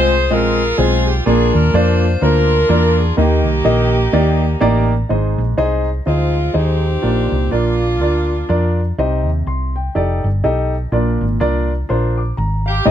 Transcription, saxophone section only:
0.00 0.31 F4 medium
0.00 0.76 G#4 medium
0.00 0.28 C5 loud
0.31 1.23 F4 medium
0.31 0.79 A#4 loud
0.78 1.06 G#4 loud
1.07 1.27 G4 medium
1.26 2.18 D4 medium
1.26 1.74 F4 medium
1.26 1.52 G#4 medium
1.54 1.74 A#4 loud
1.75 2.22 F4 medium
1.75 2.22 C5 loud
2.23 3.15 D4 medium
2.23 3.14 F4 medium
2.23 2.98 A#4 loud
2.98 3.18 G#4 medium
3.18 4.86 A#3 medium
3.18 4.87 D#4 medium
3.18 4.87 G4 medium
6.07 7.00 G#3 medium
6.07 6.54 C4 medium
6.07 6.52 F4 medium
6.55 7.49 C4 medium
6.55 7.49 D#4 medium
6.55 7.52 G4 medium
7.53 8.74 A#3 medium
7.53 8.74 D4 medium
7.53 8.78 F4 medium
12.68 12.86 G4 medium
12.87 12.91 C4 medium
12.87 12.91 D#4 medium
12.87 12.91 G#4 loud

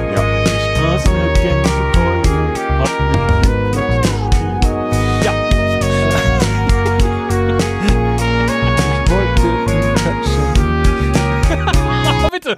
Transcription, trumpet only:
0.00 1.08 D#5 loud
1.07 1.68 C#5 loud
1.66 2.25 A#4 loud
2.26 2.58 G#4 medium
2.56 2.87 G4 medium
2.86 3.48 A#4 medium
3.46 3.74 B4 medium
3.76 4.30 C#5 medium
4.65 5.84 D#5 loud
5.82 6.45 C#5 loud
6.43 7.03 A#4 loud
7.02 7.32 G#4 medium
7.31 7.62 F#4 medium
7.60 8.19 G#4 loud
8.20 8.50 A#4 loud
8.49 9.08 C#5 loud
9.08 9.39 B4 loud
9.37 9.68 A#4 medium
9.67 9.97 C#5 medium
9.95 10.28 A#4 loud
10.27 10.55 G#4 medium
10.56 11.17 G4 medium
11.16 11.45 A#4 medium
11.75 12.29 G#4 loud

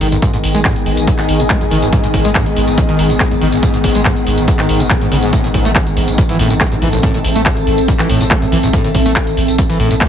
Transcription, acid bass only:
0.01 0.07 D#3 medium
0.12 0.18 G#1 loud
0.22 0.31 G#2 medium
0.33 0.37 G#2 loud
0.55 0.60 G#3 loud
0.65 0.74 G#2 loud
1.07 1.11 F#2 medium
1.19 1.41 D#3 loud
1.40 1.43 G#2 medium
1.50 1.56 G#3 medium
1.61 1.64 F#2 medium
1.71 1.77 D#3 medium
1.82 1.88 G#1 loud
1.93 2.02 G#2 medium
2.04 2.07 G#2 loud
2.25 2.31 G#3 loud
2.35 2.44 G#2 loud
2.78 2.81 F#2 medium
2.89 3.12 D#3 loud
3.10 3.13 G#2 medium
3.20 3.26 G#3 medium
3.31 3.35 F#2 medium
3.42 3.48 D#3 medium
3.53 3.58 G#1 loud
3.63 3.72 G#2 medium
3.74 3.77 G#2 loud
3.95 4.01 G#3 loud
4.05 4.14 G#2 loud
4.48 4.52 F#2 medium
4.59 4.82 D#3 loud
4.80 4.84 G#2 medium
4.90 4.94 G#2 medium
5.01 5.07 G#2 medium
5.12 5.18 C#3 loud
5.23 5.31 G#2 medium
5.33 5.42 A2 medium
5.44 5.47 A2 loud
5.65 5.71 A3 loud
6.18 6.22 G2 medium
6.29 6.38 E3 loud
6.39 6.49 A2 loud
6.50 6.54 A2 medium
6.61 6.67 A3 medium
6.72 6.75 G2 medium
6.82 6.88 E3 medium
6.93 6.99 A1 loud
7.03 7.12 A2 medium
7.14 7.18 A2 loud
7.36 7.41 A3 loud
7.88 7.92 G2 medium
7.99 8.08 E3 loud
8.10 8.19 A2 loud
8.21 8.24 A2 medium
8.31 8.37 A3 medium
8.42 8.45 G2 medium
8.52 8.58 E3 medium
8.63 8.69 A1 loud
8.73 8.83 A2 medium
8.84 8.88 A2 loud
9.06 9.11 A3 loud
9.58 9.62 G2 medium
9.70 9.78 E3 loud
9.80 9.89 A2 loud
9.91 9.94 A2 medium
10.01 10.07 A3 medium

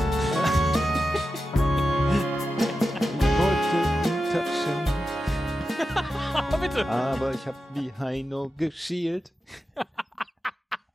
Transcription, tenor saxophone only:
0.00 0.35 A4 loud
0.35 0.77 C#5 loud
0.76 1.30 D#5 loud
1.59 2.36 C#5 loud
3.23 4.07 G#4 loud
4.05 4.89 F4 loud
4.88 5.69 D#4 loud
5.70 6.12 D#4 loud
6.11 8.98 C#4 loud

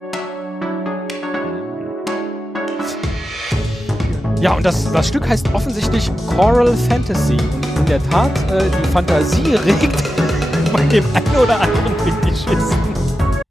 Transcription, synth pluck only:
0.13 0.50 F#3 medium
0.13 0.50 D4 medium
0.13 0.50 E5 loud
0.61 0.80 F#3 medium
0.61 0.80 D4 medium
0.61 0.80 E4 loud
0.85 1.13 F#3 medium
0.85 1.13 D4 medium
0.85 1.13 G#4 medium
1.23 1.34 F#3 medium
1.23 1.33 D4 medium
1.23 1.33 C#5 medium
1.34 1.93 G#3 medium
1.34 1.93 D4 medium
1.34 1.93 E4 medium
1.34 1.93 F#4 medium
1.34 1.93 C#5 loud
2.06 2.43 G#3 medium
2.06 2.43 D4 medium
2.06 2.43 E4 medium
2.06 2.43 F#4 medium
2.06 2.44 C#5 loud
2.55 2.73 G#3 medium
2.55 2.73 D4 medium
2.55 2.73 E4 medium
2.55 2.74 F#4 medium
2.55 2.74 C#5 loud
2.79 3.03 G#3 medium
2.79 3.03 D4 medium
2.79 3.03 E4 medium
2.79 3.04 F#4 medium
2.79 3.04 E5 medium
3.52 4.06 A3 medium
3.52 4.06 G#4 medium
3.52 4.06 C#5 medium
4.24 4.70 A3 medium
4.24 4.70 G#4 medium
4.24 4.70 C#5 loud
4.85 5.30 A3 medium
4.85 5.30 G#4 medium
4.85 5.31 C#5 loud
5.45 5.72 A3 medium
5.45 5.73 F#4 medium
5.45 5.73 E5 medium
5.82 6.18 A3 medium
5.82 6.18 F#4 medium
5.82 6.18 E5 medium
6.30 7.03 A3 medium
6.30 7.03 F#4 medium
6.30 7.03 E5 medium
7.14 7.92 F#3 medium
7.14 7.92 D4 medium
7.14 7.93 C#5 loud
8.11 8.57 F#3 medium
8.11 8.57 D4 medium
8.11 8.57 E5 loud
8.72 9.08 F#3 medium
8.72 9.07 D4 medium
8.72 9.07 C#5 loud
9.08 9.56 G#3 medium
9.08 9.57 D4 medium
9.08 9.57 F#4 medium
9.08 9.57 C#5 loud
9.69 10.05 G#3 medium
9.69 10.05 D4 medium
9.69 10.05 F#4 medium
9.69 10.05 C#5 medium
10.17 10.90 G#3 medium
10.17 10.90 D4 medium
10.17 10.90 F#4 medium
10.17 10.90 C#5 loud
11.26 11.53 A3 medium
11.26 11.53 E4 medium
11.26 11.53 G#4 medium
11.26 11.53 C#5 medium
11.63 12.25 A3 medium
11.63 12.25 E4 medium
11.63 12.26 G#4 medium
11.63 12.26 B4 medium
12.47 13.01 A3 medium
12.47 13.01 E4 medium
12.47 13.01 G#4 medium
12.47 13.01 C#5 medium
13.19 13.43 A3 medium
13.19 13.43 E4 medium
13.19 13.43 F#4 medium
13.19 13.43 C#5 medium

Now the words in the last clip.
Mhm. Pianist. Ja, und das, das Stück heißt offensichtlich Choral Fantasy. Und in der Tat, äh, die Fantasie regt bei dem einen oder anderen Fetischisten,